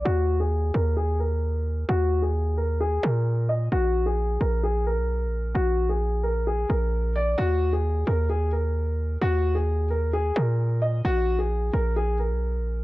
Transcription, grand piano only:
\new Staff \with { instrumentName = "Grand piano" } { \time 4/4 \key ees \minor \tempo 4 = 131 ges'8. aes'8. bes'8 aes'8 bes'4. | ges'8. aes'8. bes'8 aes'8 bes'4 ees''8 | ges'8. aes'8. bes'8 aes'8 bes'4. | ges'8. aes'8. bes'8 aes'8 bes'4 d''8 |
ges'8. aes'8. bes'8 aes'8 bes'4. | ges'8. aes'8. bes'8 aes'8 bes'4 ees''8 | ges'8. aes'8. bes'8 aes'8 bes'4. | }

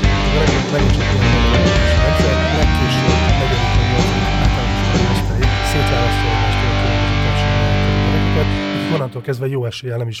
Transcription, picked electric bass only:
\new Staff \with { instrumentName = "Picked electric bass" } { \clef bass \time 4/4 \key g \minor \tempo 4 = 126 g,,4 f,,16 r8 g,,16 g,,16 g,,16 g,,16 bes,,8. f,16 g,16 | ees,8 ees,8 ees,8 ees,8 ees,8 c8 ees,8 g,,8 | g,,8 g,,8 g,,8 g,,8 g,,8 g,,8 g,,8 g,,8 | g,,1~ |
g,,1 | }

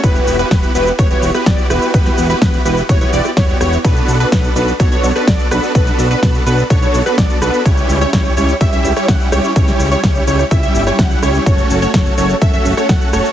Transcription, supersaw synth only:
\new Staff \with { instrumentName = "Supersaw synth" } { \time 4/4 \key b \minor \tempo 4 = 126 <b e' fis' b'>8. <b e' fis' g' b'>16 <b e' fis' g' b'>8 <b e' fis' g' b'>16 r16 <b e' fis' g' cis''>16 <b e' fis' g' cis''>8 <b e' fis' g' b'>16 <b e' fis' g' d''>8 <b e' fis' g' b'>8 | r8. <b e' fis' g' b'>16 <b e' g'>8 <b e' fis' g' b'>16 r16 <b e' fis' g' cis''>16 <b e' fis' g' cis''>16 <b e' fis' g' d''>16 r16 <b e' fis' g' cis''>8 <b e' fis' g' cis''>16 r16 | <b d' fis' a' b'>8. <b d' fis' a' b'>16 r8 <b d' fis' a' b'>16 r16 <b d' fis' a' cis''>16 <b d' fis' a' cis''>8 <b d' fis' a' b'>16 r8 <b d' fis' a' b'>8 | <b d' fis' b'>8. <b d' fis' a' b'>16 a'8 <b d' fis' a' b'>16 r16 <b d' fis' a' cis''>16 <b d' fis' a' cis''>8 <b d' fis' a' b'>16 r8 <b d' fis' a' b'>8 |
<g cis' e' g' cis''>8. <g cis' e' g' cis''>16 <g cis' e' g' cis''>8 <g cis' e' g' cis''>16 r16 <g cis' e' g' e''>16 <g cis' e' g' e''>8 <g cis' e' g' cis''>16 <cis' e' fis''>8 <g cis' e' g' cis''>8 | <g cis' e' g' cis''>8. <g cis' e' g' cis''>16 <g cis' g'>8 <g cis' e' g' cis''>16 r16 <g cis' e' g' e''>16 <g cis' e' g' e''>8 <g cis' e' g' cis''>16 <cis' fis''>8 <g cis' e' g' cis''>8 | <a cis' fis' cis''>8. <a cis' fis' a' cis''>16 r8 <a cis' fis' a' cis''>16 r16 <a cis' fis' a' e''>16 <a cis' fis' a' e''>8 <a cis' fis' a' cis''>16 r8 <a cis' fis' a' cis''>8 | }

